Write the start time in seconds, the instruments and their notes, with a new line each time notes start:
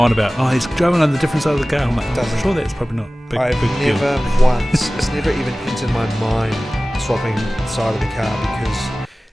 Already playing: clean electric guitar B3 D4
0.07 picked electric bass A1, clean electric guitar A2 G4 C#5, kick, closed hi-hat
0.18 snare
0.29 overdriven electric guitar E3 G3 C#4 E4, clean electric guitar D4 D5, closed hi-hat
0.39 picked electric bass A1
0.50 overdriven electric guitar E3 G3 C#4 E4, clean electric guitar G4, snare, closed hi-hat
0.71 picked electric bass E2, clean electric guitar D3 B4, kick, closed hi-hat
0.93 picked electric bass E2, clean electric guitar D4 E5, closed hi-hat
1.15 clean electric guitar E2 G4, overdriven electric guitar E3 G3 C#4 E4, closed hi-hat
1.26 picked electric bass A2
1.36 overdriven electric guitar E3 G3 C#4 E4, clean electric guitar B3 B4, snare, closed hi-hat
1.57 picked electric bass A1, clean electric guitar D4 C#5, kick, closed hi-hat
1.78 picked electric bass A1, clean electric guitar A2 G4 B4, kick, closed hi-hat
1.90 snare
2.01 overdriven electric guitar E3 G3 C#4 E4, clean electric guitar D4 A4, closed hi-hat
2.11 picked electric bass A1
2.22 overdriven electric guitar E3 G3 C#4 E4, clean electric guitar G4, snare, closed hi-hat
2.43 picked electric bass E2, clean electric guitar D3 G4, kick, closed hi-hat
2.65 kick, crash
3.52 picked electric bass G2, overdriven electric guitar D3 G3 B3 D4, clean electric guitar B4, kick, crash
3.63 picked electric bass G2
3.74 clean electric guitar A4, crash
3.85 picked electric bass D2
3.96 clean electric guitar C#5, snare, crash
4.07 snare
4.17 picked electric bass F#2, overdriven electric guitar D3 G3 B3 D4, clean electric guitar B4, kick, crash
4.38 crash
4.50 picked electric bass G3
4.60 picked electric bass D2, clean electric guitar A4, kick, crash
4.81 picked electric bass G2, overdriven electric guitar D3 G3 B3 D4, clean electric guitar B4, snare, crash
5.02 picked electric bass F#2, clean electric guitar G4, kick, crash
5.24 picked electric bass G2, overdriven electric guitar D3 G3 B3 D4, clean electric guitar A4, kick, crash
5.36 picked electric bass G2
5.46 crash
5.57 picked electric bass G2
5.67 clean electric guitar B4, snare, crash
5.78 snare
5.88 picked electric bass F#2, overdriven electric guitar D3 G3 B3 D4, clean electric guitar D5, kick, crash
6.10 clean electric guitar B4, crash
6.20 picked electric bass G2
6.31 clean electric guitar A4, kick, crash
6.42 picked electric bass D2
6.52 overdriven electric guitar D3 G3 B3 D4, clean electric guitar D5, snare, crash
6.73 picked electric bass C2, clean electric guitar G4, kick, crash
6.94 picked electric bass C2, overdriven electric guitar C3 G3 C4 E4, clean electric guitar B4, kick, crash
7.06 picked electric bass C2
7.16 clean electric guitar A4, crash
7.28 picked electric bass G2
7.37 clean electric guitar C5, snare, crash
7.48 snare
7.57 picked electric bass B1, overdriven electric guitar C3 G3 C4 E4, clean electric guitar B4, kick, crash
7.80 crash
7.91 picked electric bass C3
8.01 picked electric bass G2, clean electric guitar A4, kick, crash
8.22 picked electric bass C2, overdriven electric guitar C3 G3 C4 E4, clean electric guitar B4, snare, crash
8.44 picked electric bass B1, clean electric guitar G4, kick, crash
8.65 picked electric bass C2, overdriven electric guitar C3 G3 C4 E4, clean electric guitar A4, kick, crash
8.76 picked electric bass C2
8.87 crash
8.98 picked electric bass C2